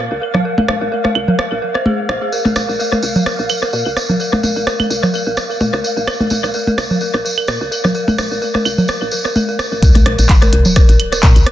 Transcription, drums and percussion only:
0.34 cross-stick soft
0.34 low conga medium
0.58 high tom medium
0.68 cross-stick medium
0.68 high tom soft
1.05 cross-stick soft
1.05 high tom medium
1.15 claves medium
1.28 low conga medium
1.39 cross-stick medium
1.75 cross-stick soft
1.86 high tom medium
2.09 cross-stick medium
2.32 tambourine medium
2.45 high tom medium
2.45 tambourine soft
2.56 cross-stick medium
2.56 high tom soft
2.56 tambourine medium
2.69 tambourine soft
2.80 tambourine medium
2.92 cross-stick soft
2.92 high tom soft
2.92 tambourine soft
3.02 tambourine medium
3.15 tambourine soft
3.15 low conga medium
3.26 cross-stick medium
3.26 tambourine soft
3.39 tambourine soft
3.49 tambourine medium
3.49 claves medium
3.62 cross-stick soft
3.62 tambourine soft
3.73 tambourine soft
3.86 tambourine soft
3.97 cross-stick medium
3.97 tambourine medium
4.09 tambourine soft
4.09 low conga medium
4.20 tambourine soft
4.33 cross-stick soft
4.33 high tom medium
4.33 tambourine soft
4.43 high tom soft
4.43 tambourine medium
4.57 tambourine soft
4.67 cross-stick medium
4.67 tambourine soft
4.80 high tom soft
4.80 tambourine soft
4.80 claves medium
4.90 tambourine medium
5.03 cross-stick soft
5.03 tambourine soft
5.03 low conga medium
5.14 tambourine soft
5.26 tambourine soft
5.37 cross-stick medium
5.37 tambourine medium
5.50 tambourine soft
5.60 high tom medium
5.60 tambourine soft
5.73 cross-stick soft
5.73 tambourine soft
5.84 tambourine medium
5.97 tambourine soft
6.08 cross-stick medium
6.08 tambourine soft
6.08 claves medium
6.20 high tom medium
6.20 tambourine soft
6.30 high tom soft
6.30 tambourine medium
6.44 cross-stick soft
6.44 tambourine soft
6.54 tambourine soft
6.67 high tom soft
6.67 tambourine soft
6.78 cross-stick medium
6.78 tambourine medium
6.90 tambourine soft
6.90 low conga medium
7.01 tambourine soft
7.14 cross-stick soft
7.14 tambourine soft
7.26 tambourine medium
7.37 tambourine soft
7.37 claves medium
7.47 cross-stick medium
7.47 tambourine soft
7.61 tambourine soft
7.72 tambourine medium
7.84 cross-stick soft
7.84 tambourine soft
7.84 low conga medium
7.95 tambourine soft
8.08 high tom medium
8.08 tambourine soft
8.18 cross-stick medium
8.18 high tom soft
8.18 tambourine medium
8.31 tambourine soft
8.42 tambourine soft
8.55 cross-stick soft
8.55 high tom medium
8.55 tambourine soft
8.65 tambourine medium
8.65 claves medium
8.78 tambourine soft
8.78 low conga medium
8.88 cross-stick medium
8.88 tambourine medium
9.02 tambourine soft
9.11 tambourine medium
9.25 cross-stick soft
9.25 tambourine soft
9.35 high tom medium
9.35 tambourine soft
9.49 tambourine soft
9.59 cross-stick medium
9.59 tambourine medium
9.72 tambourine soft
9.82 kick loud
9.82 closed hi-hat medium
9.82 tambourine medium
9.95 closed hi-hat soft
9.95 high tom medium
9.95 tambourine soft
10.06 cross-stick medium
10.06 closed hi-hat medium
10.06 high tom soft
10.18 closed hi-hat soft
10.18 tambourine medium
10.29 kick loud
10.29 clap medium
10.29 closed hi-hat medium
10.42 cross-stick soft
10.42 closed hi-hat soft
10.42 high tom medium
10.42 tambourine soft
10.53 closed hi-hat medium
10.65 tambourine medium
10.65 low conga medium
10.76 kick loud
10.76 cross-stick medium
10.76 closed hi-hat medium
10.89 closed hi-hat soft
10.89 tambourine soft
11.00 closed hi-hat medium
11.00 claves medium
11.13 cross-stick soft
11.13 closed hi-hat soft
11.13 tambourine medium
11.23 kick loud
11.23 clap medium
11.23 closed hi-hat medium
11.23 tambourine medium
11.36 closed hi-hat soft
11.36 tambourine soft
11.46 cross-stick medium
11.46 closed hi-hat medium

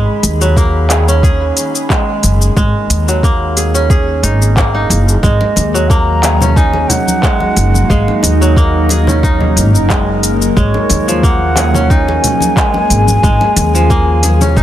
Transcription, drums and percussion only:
0.23 open hi-hat loud
0.23 shaker medium
0.41 shaker soft
0.57 kick loud
0.57 shaker soft
0.90 clap medium
0.90 open hi-hat medium
0.90 shaker medium
1.09 shaker soft
1.23 kick loud
1.23 shaker soft
1.57 open hi-hat medium
1.57 shaker medium
1.75 shaker soft
1.90 kick loud
1.90 clap medium
1.90 shaker soft
2.23 open hi-hat medium
2.23 shaker medium
2.42 shaker soft
2.57 kick loud
2.57 shaker soft
2.90 open hi-hat loud
2.90 shaker medium
3.09 shaker soft
3.23 kick loud
3.23 shaker soft
3.57 open hi-hat medium
3.57 shaker medium
3.75 shaker soft
3.90 kick loud
3.90 shaker soft
4.24 open hi-hat medium
4.24 shaker medium
4.42 shaker soft
4.57 kick loud
4.57 clap medium
4.57 shaker soft
4.90 open hi-hat medium
4.90 shaker medium
5.09 shaker soft
5.23 kick loud
5.23 shaker soft
5.41 muted conga medium
5.56 open hi-hat medium
5.56 muted conga medium
5.56 shaker medium
5.75 shaker soft
5.90 kick loud
5.90 shaker soft
6.23 clap medium
6.23 open hi-hat medium
6.23 muted conga medium
6.23 shaker medium
6.41 high conga medium
6.41 low conga medium
6.41 shaker soft
6.56 kick loud
6.56 shaker soft
6.74 muted conga medium
6.90 open hi-hat medium
6.90 low conga medium
6.90 shaker medium
7.07 high conga medium
7.07 shaker soft
7.23 kick loud
7.23 clap medium
7.23 shaker soft
7.40 muted conga soft
7.40 high conga medium
7.57 open hi-hat medium
7.57 shaker medium
7.74 high conga medium
7.74 shaker soft
7.90 kick loud
7.90 shaker soft
8.08 muted conga medium
8.23 open hi-hat medium
8.23 muted conga medium
8.23 shaker medium
8.42 shaker soft
8.57 kick loud
8.57 shaker soft
8.89 open hi-hat medium
8.89 muted conga medium
8.89 shaker medium
9.07 high conga medium
9.07 low conga medium
9.07 shaker soft
9.23 kick loud
9.23 shaker soft
9.40 high conga medium
9.40 low conga medium
9.57 open hi-hat medium
9.57 shaker medium
9.75 shaker soft
9.90 kick loud
9.90 clap medium
9.90 shaker soft
10.23 open hi-hat medium
10.23 shaker medium
10.42 shaker soft
10.57 kick medium
10.57 shaker soft
10.74 muted conga medium
10.90 open hi-hat loud
10.90 muted conga medium
10.90 shaker medium
11.09 shaker soft
11.23 kick loud
11.23 shaker soft
11.56 clap medium
11.56 open hi-hat loud
11.56 muted conga medium
11.56 shaker medium
11.74 high conga medium
11.74 low conga medium
11.74 shaker soft
11.90 kick loud
11.90 shaker soft
12.08 muted conga medium
12.24 open hi-hat loud
12.24 low conga medium
12.24 shaker medium
12.41 high conga medium
12.41 shaker soft
12.57 kick loud
12.57 clap medium
12.57 shaker soft
12.74 muted conga medium
12.74 high conga medium
12.90 open hi-hat medium
12.90 shaker medium
13.07 high conga medium
13.07 shaker soft
13.23 kick loud
13.23 shaker soft
13.41 muted conga medium
13.56 open hi-hat medium
13.56 muted conga medium
13.56 shaker medium
13.75 shaker soft
13.90 kick loud
13.90 shaker soft
14.23 open hi-hat loud
14.23 muted conga medium
14.23 high conga soft
14.23 shaker medium
14.41 high conga medium
14.41 low conga medium
14.41 shaker soft
14.57 kick loud
14.57 shaker soft

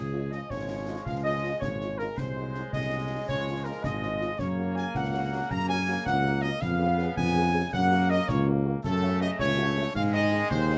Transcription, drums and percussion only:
0.32 snare medium
0.50 concert bass drum medium
0.50 snare medium
1.06 concert bass drum medium
1.06 snare medium
1.62 concert bass drum medium
1.62 snare medium
1.81 snare medium
1.99 snare medium
2.18 concert bass drum medium
2.18 snare medium
2.18 crash soft
2.54 snare medium
2.73 concert bass drum medium
2.73 snare medium
3.29 concert bass drum medium
3.29 snare medium
3.84 concert bass drum loud
3.84 snare loud
4.03 snare soft
4.21 snare medium
4.39 concert bass drum medium
4.39 snare medium
4.39 crash soft
4.76 snare medium
4.95 concert bass drum loud
4.95 snare medium
5.51 concert bass drum medium
5.51 snare medium
6.06 concert bass drum medium
6.06 snare medium
6.25 snare medium
6.43 snare medium
6.62 concert bass drum medium
6.62 snare medium
6.62 crash soft
6.99 snare medium
7.17 concert bass drum loud
7.17 snare medium
7.73 concert bass drum medium
7.73 snare medium
8.29 concert bass drum loud
8.29 snare medium
8.84 concert bass drum medium
8.84 snare medium
8.84 crash medium
9.21 snare medium
9.39 concert bass drum loud
9.39 snare medium
9.95 concert bass drum loud
9.95 snare medium
10.51 concert bass drum medium
10.51 snare medium
10.70 snare medium

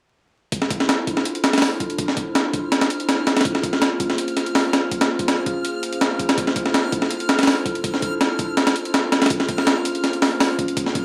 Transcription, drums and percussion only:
0.52 kick loud
0.52 closed hi-hat medium
0.62 snare soft
0.71 kick medium
0.71 closed hi-hat medium
0.80 snare medium
0.89 snare loud
0.89 closed hi-hat medium
1.07 kick medium
1.07 closed hi-hat medium
1.17 snare soft
1.25 closed hi-hat medium
1.35 closed hi-hat soft
1.44 snare medium
1.44 closed hi-hat medium
1.53 snare medium
1.53 closed hi-hat medium
1.58 snare medium
1.58 closed hi-hat medium
1.62 snare loud
1.62 open hi-hat medium
1.80 kick medium
1.80 closed hi-hat medium
1.90 closed hi-hat soft
1.98 kick loud
1.98 closed hi-hat medium
2.08 snare soft
2.17 kick medium
2.17 closed hi-hat medium
2.35 snare loud
2.35 closed hi-hat medium
2.54 kick medium
2.54 closed hi-hat medium
2.72 snare medium
2.72 closed hi-hat medium
2.81 snare loud
2.81 closed hi-hat medium
2.90 closed hi-hat medium
3.00 closed hi-hat soft
3.09 snare loud
3.09 closed hi-hat medium
3.27 snare medium
3.27 closed hi-hat medium
3.36 snare medium
3.36 closed hi-hat medium
3.41 snare medium
3.41 closed hi-hat medium
3.45 kick loud
3.45 closed hi-hat medium
3.55 snare medium
3.63 kick medium
3.63 closed hi-hat medium
3.73 snare medium
3.82 snare loud
3.82 closed hi-hat medium
4.00 kick medium
4.00 closed hi-hat medium
4.10 snare medium
4.18 closed hi-hat medium
4.28 closed hi-hat soft
4.37 snare soft
4.37 closed hi-hat medium
4.46 closed hi-hat soft
4.55 snare loud
4.55 open hi-hat medium
4.73 snare medium
4.73 closed hi-hat medium
4.91 kick medium
4.91 closed hi-hat medium
5.01 snare medium
5.01 closed hi-hat medium
5.19 kick medium
5.19 closed hi-hat medium
5.28 snare loud
5.28 closed hi-hat medium
5.46 kick medium
5.46 closed hi-hat medium
5.65 closed hi-hat medium
5.83 closed hi-hat medium
5.93 closed hi-hat soft
6.01 snare medium
6.01 closed hi-hat medium
6.19 kick medium
6.19 closed hi-hat medium
6.29 snare medium
6.29 closed hi-hat medium
6.38 kick medium
6.38 closed hi-hat medium
6.47 snare medium
6.56 kick medium
6.56 closed hi-hat medium
6.65 snare medium
6.74 snare loud
6.74 closed hi-hat medium
6.92 kick medium
6.92 closed hi-hat medium
7.02 snare medium
7.10 closed hi-hat medium
7.20 closed hi-hat soft
7.29 snare medium
7.29 closed hi-hat medium
7.39 snare medium
7.39 closed hi-hat medium
7.43 snare medium
7.43 closed hi-hat medium
7.47 snare loud
7.47 open hi-hat medium
7.66 kick medium
7.66 closed hi-hat medium
7.75 closed hi-hat soft
7.84 kick medium
7.84 closed hi-hat medium
7.94 snare soft
8.02 kick medium
8.02 closed hi-hat medium
8.21 snare loud
8.21 closed hi-hat medium
8.39 kick medium
8.39 closed hi-hat medium
8.57 snare medium
8.57 closed hi-hat medium
8.67 snare loud
8.67 closed hi-hat medium
8.76 closed hi-hat medium
8.85 closed hi-hat soft
8.94 snare loud
8.94 closed hi-hat medium
9.12 snare medium
9.12 closed hi-hat medium
9.22 snare medium
9.22 closed hi-hat medium
9.26 snare medium
9.26 closed hi-hat medium
9.30 kick loud
9.30 closed hi-hat medium
9.40 snare medium
9.49 kick medium
9.49 closed hi-hat medium
9.58 snare medium
9.67 snare loud
9.67 closed hi-hat medium
9.85 closed hi-hat medium
9.95 closed hi-hat soft
10.04 snare soft
10.04 closed hi-hat medium
10.13 closed hi-hat soft
10.22 snare medium
10.22 open hi-hat medium
10.40 snare loud
10.40 open hi-hat medium
10.59 kick medium
10.59 closed hi-hat medium
10.68 closed hi-hat soft
10.77 kick loud
10.77 closed hi-hat medium
10.86 snare soft
10.95 kick medium
10.95 closed hi-hat medium

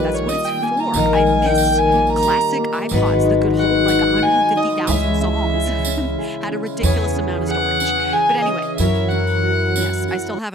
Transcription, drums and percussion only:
0.29 tambourine medium
0.77 tambourine soft
0.94 tambourine medium
1.26 tambourine soft
1.42 tambourine soft
1.58 tambourine medium
1.75 tambourine soft
1.92 tambourine soft
2.07 tambourine soft
2.23 tambourine medium
2.73 tambourine soft
2.89 tambourine medium
3.06 tambourine soft
3.88 tambourine medium
4.70 tambourine soft
4.87 tambourine loud
5.03 tambourine soft
5.85 tambourine loud
6.66 tambourine soft
6.83 tambourine medium
7.00 tambourine soft
7.80 tambourine loud
8.62 tambourine soft
8.78 tambourine loud
8.95 tambourine soft
9.11 tambourine soft
9.27 tambourine soft
9.76 tambourine medium
9.93 tambourine soft
10.08 tambourine soft

